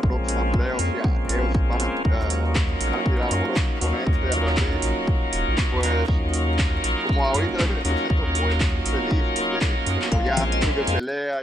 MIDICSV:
0, 0, Header, 1, 5, 480
1, 0, Start_track
1, 0, Tempo, 504202
1, 31, Time_signature, 4, 2, 24, 8
1, 10467, End_track
2, 0, Start_track
2, 0, Title_t, "Vibraphone"
2, 0, Program_c, 0, 11
2, 9631, Note_on_c, 0, 77, 95
2, 9890, Note_off_c, 0, 77, 0
2, 10017, Note_on_c, 0, 75, 90
2, 10269, Note_off_c, 0, 75, 0
2, 10467, End_track
3, 0, Start_track
3, 0, Title_t, "Tonewheel organ"
3, 0, Program_c, 1, 16
3, 22, Note_on_c, 1, 56, 98
3, 27, Note_on_c, 1, 58, 85
3, 31, Note_on_c, 1, 60, 87
3, 36, Note_on_c, 1, 61, 84
3, 40, Note_on_c, 1, 65, 105
3, 1448, Note_off_c, 1, 56, 0
3, 1450, Note_off_c, 1, 58, 0
3, 1452, Note_off_c, 1, 60, 0
3, 1455, Note_off_c, 1, 61, 0
3, 1457, Note_off_c, 1, 65, 0
3, 1467, Note_on_c, 1, 56, 94
3, 1469, Note_on_c, 1, 58, 88
3, 1472, Note_on_c, 1, 60, 92
3, 1474, Note_on_c, 1, 61, 89
3, 1476, Note_on_c, 1, 65, 107
3, 1926, Note_off_c, 1, 56, 0
3, 1928, Note_off_c, 1, 58, 0
3, 1929, Note_off_c, 1, 60, 0
3, 1930, Note_off_c, 1, 61, 0
3, 1931, Note_off_c, 1, 65, 0
3, 1942, Note_on_c, 1, 54, 94
3, 1947, Note_on_c, 1, 58, 91
3, 1952, Note_on_c, 1, 61, 92
3, 1956, Note_on_c, 1, 63, 85
3, 1961, Note_on_c, 1, 65, 103
3, 3604, Note_off_c, 1, 54, 0
3, 3607, Note_off_c, 1, 58, 0
3, 3609, Note_off_c, 1, 61, 0
3, 3611, Note_off_c, 1, 63, 0
3, 3613, Note_off_c, 1, 65, 0
3, 3627, Note_on_c, 1, 54, 89
3, 3629, Note_on_c, 1, 58, 81
3, 3631, Note_on_c, 1, 61, 86
3, 3634, Note_on_c, 1, 63, 81
3, 3636, Note_on_c, 1, 65, 98
3, 3846, Note_off_c, 1, 54, 0
3, 3848, Note_off_c, 1, 58, 0
3, 3849, Note_off_c, 1, 61, 0
3, 3850, Note_off_c, 1, 63, 0
3, 3851, Note_off_c, 1, 65, 0
3, 3862, Note_on_c, 1, 54, 99
3, 3867, Note_on_c, 1, 58, 87
3, 3872, Note_on_c, 1, 61, 87
3, 3876, Note_on_c, 1, 63, 90
3, 3881, Note_on_c, 1, 65, 107
3, 5524, Note_off_c, 1, 54, 0
3, 5526, Note_off_c, 1, 58, 0
3, 5529, Note_off_c, 1, 61, 0
3, 5531, Note_off_c, 1, 63, 0
3, 5533, Note_off_c, 1, 65, 0
3, 5547, Note_on_c, 1, 54, 89
3, 5549, Note_on_c, 1, 58, 85
3, 5552, Note_on_c, 1, 61, 83
3, 5554, Note_on_c, 1, 63, 81
3, 5556, Note_on_c, 1, 65, 98
3, 5766, Note_off_c, 1, 54, 0
3, 5768, Note_off_c, 1, 58, 0
3, 5769, Note_off_c, 1, 61, 0
3, 5770, Note_off_c, 1, 63, 0
3, 5771, Note_off_c, 1, 65, 0
3, 5782, Note_on_c, 1, 54, 99
3, 5787, Note_on_c, 1, 58, 91
3, 5791, Note_on_c, 1, 61, 89
3, 5796, Note_on_c, 1, 63, 90
3, 5801, Note_on_c, 1, 65, 103
3, 7444, Note_off_c, 1, 54, 0
3, 7446, Note_off_c, 1, 58, 0
3, 7449, Note_off_c, 1, 61, 0
3, 7451, Note_off_c, 1, 63, 0
3, 7453, Note_off_c, 1, 65, 0
3, 7467, Note_on_c, 1, 54, 91
3, 7469, Note_on_c, 1, 58, 83
3, 7471, Note_on_c, 1, 61, 82
3, 7474, Note_on_c, 1, 63, 83
3, 7476, Note_on_c, 1, 65, 101
3, 7686, Note_off_c, 1, 54, 0
3, 7688, Note_off_c, 1, 58, 0
3, 7689, Note_off_c, 1, 61, 0
3, 7690, Note_off_c, 1, 63, 0
3, 7691, Note_off_c, 1, 65, 0
3, 7702, Note_on_c, 1, 54, 93
3, 7707, Note_on_c, 1, 58, 86
3, 7711, Note_on_c, 1, 61, 87
3, 7716, Note_on_c, 1, 63, 90
3, 7721, Note_on_c, 1, 65, 105
3, 9128, Note_off_c, 1, 54, 0
3, 9130, Note_off_c, 1, 58, 0
3, 9132, Note_off_c, 1, 61, 0
3, 9135, Note_off_c, 1, 63, 0
3, 9137, Note_off_c, 1, 65, 0
3, 9147, Note_on_c, 1, 54, 98
3, 9149, Note_on_c, 1, 58, 86
3, 9151, Note_on_c, 1, 61, 91
3, 9153, Note_on_c, 1, 63, 88
3, 9156, Note_on_c, 1, 65, 110
3, 9606, Note_off_c, 1, 54, 0
3, 9607, Note_off_c, 1, 58, 0
3, 9609, Note_off_c, 1, 61, 0
3, 9610, Note_off_c, 1, 63, 0
3, 9611, Note_off_c, 1, 65, 0
3, 9622, Note_on_c, 1, 56, 98
3, 9627, Note_on_c, 1, 58, 92
3, 9631, Note_on_c, 1, 60, 91
3, 9636, Note_on_c, 1, 61, 86
3, 9641, Note_on_c, 1, 65, 103
3, 10467, Note_off_c, 1, 56, 0
3, 10467, Note_off_c, 1, 58, 0
3, 10467, Note_off_c, 1, 60, 0
3, 10467, Note_off_c, 1, 61, 0
3, 10467, Note_off_c, 1, 65, 0
3, 10467, End_track
4, 0, Start_track
4, 0, Title_t, "Analog synth bass"
4, 0, Program_c, 2, 38
4, 31, Note_on_c, 2, 34, 91
4, 134, Note_off_c, 2, 34, 0
4, 177, Note_on_c, 2, 34, 86
4, 707, Note_off_c, 2, 34, 0
4, 751, Note_on_c, 2, 41, 90
4, 854, Note_off_c, 2, 41, 0
4, 1231, Note_on_c, 2, 34, 88
4, 1789, Note_off_c, 2, 34, 0
4, 1951, Note_on_c, 2, 39, 98
4, 2054, Note_off_c, 2, 39, 0
4, 2097, Note_on_c, 2, 39, 86
4, 2627, Note_off_c, 2, 39, 0
4, 2671, Note_on_c, 2, 34, 89
4, 2774, Note_off_c, 2, 34, 0
4, 3150, Note_on_c, 2, 42, 81
4, 3254, Note_off_c, 2, 42, 0
4, 3631, Note_on_c, 2, 39, 97
4, 3734, Note_off_c, 2, 39, 0
4, 3871, Note_on_c, 2, 39, 89
4, 3974, Note_off_c, 2, 39, 0
4, 4016, Note_on_c, 2, 39, 85
4, 4547, Note_off_c, 2, 39, 0
4, 4590, Note_on_c, 2, 34, 90
4, 4694, Note_off_c, 2, 34, 0
4, 5071, Note_on_c, 2, 27, 99
4, 5174, Note_off_c, 2, 27, 0
4, 5217, Note_on_c, 2, 34, 96
4, 5284, Note_off_c, 2, 34, 0
4, 5457, Note_on_c, 2, 39, 98
4, 5747, Note_off_c, 2, 39, 0
4, 5791, Note_on_c, 2, 39, 92
4, 5894, Note_off_c, 2, 39, 0
4, 5937, Note_on_c, 2, 39, 90
4, 6467, Note_off_c, 2, 39, 0
4, 6511, Note_on_c, 2, 34, 85
4, 6614, Note_off_c, 2, 34, 0
4, 6991, Note_on_c, 2, 42, 79
4, 7094, Note_off_c, 2, 42, 0
4, 7471, Note_on_c, 2, 39, 91
4, 7574, Note_off_c, 2, 39, 0
4, 7711, Note_on_c, 2, 39, 92
4, 7814, Note_off_c, 2, 39, 0
4, 7856, Note_on_c, 2, 39, 90
4, 8387, Note_off_c, 2, 39, 0
4, 8431, Note_on_c, 2, 34, 89
4, 8534, Note_off_c, 2, 34, 0
4, 9391, Note_on_c, 2, 42, 78
4, 9494, Note_off_c, 2, 42, 0
4, 9631, Note_on_c, 2, 34, 93
4, 9734, Note_off_c, 2, 34, 0
4, 9777, Note_on_c, 2, 34, 86
4, 10307, Note_off_c, 2, 34, 0
4, 10351, Note_on_c, 2, 41, 95
4, 10454, Note_off_c, 2, 41, 0
4, 10467, End_track
5, 0, Start_track
5, 0, Title_t, "Drums"
5, 31, Note_on_c, 9, 36, 118
5, 126, Note_off_c, 9, 36, 0
5, 271, Note_on_c, 9, 46, 101
5, 366, Note_off_c, 9, 46, 0
5, 511, Note_on_c, 9, 36, 113
5, 606, Note_off_c, 9, 36, 0
5, 751, Note_on_c, 9, 46, 105
5, 846, Note_off_c, 9, 46, 0
5, 991, Note_on_c, 9, 36, 121
5, 1086, Note_off_c, 9, 36, 0
5, 1231, Note_on_c, 9, 46, 103
5, 1326, Note_off_c, 9, 46, 0
5, 1471, Note_on_c, 9, 36, 123
5, 1566, Note_off_c, 9, 36, 0
5, 1711, Note_on_c, 9, 46, 106
5, 1806, Note_off_c, 9, 46, 0
5, 1951, Note_on_c, 9, 36, 115
5, 2046, Note_off_c, 9, 36, 0
5, 2191, Note_on_c, 9, 46, 99
5, 2286, Note_off_c, 9, 46, 0
5, 2430, Note_on_c, 9, 39, 103
5, 2431, Note_on_c, 9, 36, 110
5, 2526, Note_off_c, 9, 36, 0
5, 2526, Note_off_c, 9, 39, 0
5, 2671, Note_on_c, 9, 46, 102
5, 2767, Note_off_c, 9, 46, 0
5, 2911, Note_on_c, 9, 36, 116
5, 3006, Note_off_c, 9, 36, 0
5, 3151, Note_on_c, 9, 46, 101
5, 3246, Note_off_c, 9, 46, 0
5, 3390, Note_on_c, 9, 39, 111
5, 3391, Note_on_c, 9, 36, 117
5, 3485, Note_off_c, 9, 39, 0
5, 3486, Note_off_c, 9, 36, 0
5, 3631, Note_on_c, 9, 46, 105
5, 3726, Note_off_c, 9, 46, 0
5, 3871, Note_on_c, 9, 36, 108
5, 3966, Note_off_c, 9, 36, 0
5, 4111, Note_on_c, 9, 46, 97
5, 4206, Note_off_c, 9, 46, 0
5, 4256, Note_on_c, 9, 39, 37
5, 4350, Note_off_c, 9, 39, 0
5, 4350, Note_on_c, 9, 39, 110
5, 4351, Note_on_c, 9, 36, 106
5, 4445, Note_off_c, 9, 39, 0
5, 4446, Note_off_c, 9, 36, 0
5, 4591, Note_on_c, 9, 46, 105
5, 4687, Note_off_c, 9, 46, 0
5, 4831, Note_on_c, 9, 36, 113
5, 4926, Note_off_c, 9, 36, 0
5, 5071, Note_on_c, 9, 46, 99
5, 5166, Note_off_c, 9, 46, 0
5, 5310, Note_on_c, 9, 39, 107
5, 5311, Note_on_c, 9, 36, 116
5, 5405, Note_off_c, 9, 39, 0
5, 5406, Note_off_c, 9, 36, 0
5, 5551, Note_on_c, 9, 46, 96
5, 5646, Note_off_c, 9, 46, 0
5, 5791, Note_on_c, 9, 36, 111
5, 5886, Note_off_c, 9, 36, 0
5, 6031, Note_on_c, 9, 46, 95
5, 6126, Note_off_c, 9, 46, 0
5, 6271, Note_on_c, 9, 36, 105
5, 6271, Note_on_c, 9, 39, 112
5, 6366, Note_off_c, 9, 36, 0
5, 6366, Note_off_c, 9, 39, 0
5, 6511, Note_on_c, 9, 46, 100
5, 6607, Note_off_c, 9, 46, 0
5, 6751, Note_on_c, 9, 36, 112
5, 6846, Note_off_c, 9, 36, 0
5, 6991, Note_on_c, 9, 46, 95
5, 7086, Note_off_c, 9, 46, 0
5, 7230, Note_on_c, 9, 39, 111
5, 7231, Note_on_c, 9, 36, 113
5, 7325, Note_off_c, 9, 39, 0
5, 7326, Note_off_c, 9, 36, 0
5, 7471, Note_on_c, 9, 46, 90
5, 7566, Note_off_c, 9, 46, 0
5, 7711, Note_on_c, 9, 36, 110
5, 7806, Note_off_c, 9, 36, 0
5, 7951, Note_on_c, 9, 46, 99
5, 8046, Note_off_c, 9, 46, 0
5, 8096, Note_on_c, 9, 39, 37
5, 8190, Note_off_c, 9, 39, 0
5, 8190, Note_on_c, 9, 39, 110
5, 8191, Note_on_c, 9, 36, 104
5, 8285, Note_off_c, 9, 39, 0
5, 8286, Note_off_c, 9, 36, 0
5, 8431, Note_on_c, 9, 46, 96
5, 8526, Note_off_c, 9, 46, 0
5, 8671, Note_on_c, 9, 36, 115
5, 8766, Note_off_c, 9, 36, 0
5, 8911, Note_on_c, 9, 46, 96
5, 9006, Note_off_c, 9, 46, 0
5, 9151, Note_on_c, 9, 36, 114
5, 9151, Note_on_c, 9, 39, 113
5, 9246, Note_off_c, 9, 36, 0
5, 9246, Note_off_c, 9, 39, 0
5, 9391, Note_on_c, 9, 46, 93
5, 9487, Note_off_c, 9, 46, 0
5, 9537, Note_on_c, 9, 39, 73
5, 9631, Note_on_c, 9, 36, 115
5, 9632, Note_off_c, 9, 39, 0
5, 9632, Note_on_c, 9, 42, 56
5, 9726, Note_off_c, 9, 36, 0
5, 9727, Note_off_c, 9, 42, 0
5, 9771, Note_on_c, 9, 60, 50
5, 9866, Note_off_c, 9, 60, 0
5, 9871, Note_on_c, 9, 46, 99
5, 9873, Note_on_c, 9, 63, 87
5, 9967, Note_off_c, 9, 46, 0
5, 9968, Note_off_c, 9, 63, 0
5, 10017, Note_on_c, 9, 42, 68
5, 10109, Note_on_c, 9, 60, 84
5, 10111, Note_on_c, 9, 36, 114
5, 10111, Note_on_c, 9, 39, 119
5, 10112, Note_off_c, 9, 42, 0
5, 10112, Note_on_c, 9, 42, 54
5, 10204, Note_off_c, 9, 60, 0
5, 10206, Note_off_c, 9, 36, 0
5, 10206, Note_off_c, 9, 39, 0
5, 10207, Note_off_c, 9, 42, 0
5, 10351, Note_on_c, 9, 46, 109
5, 10351, Note_on_c, 9, 60, 47
5, 10446, Note_off_c, 9, 60, 0
5, 10447, Note_off_c, 9, 46, 0
5, 10467, End_track
0, 0, End_of_file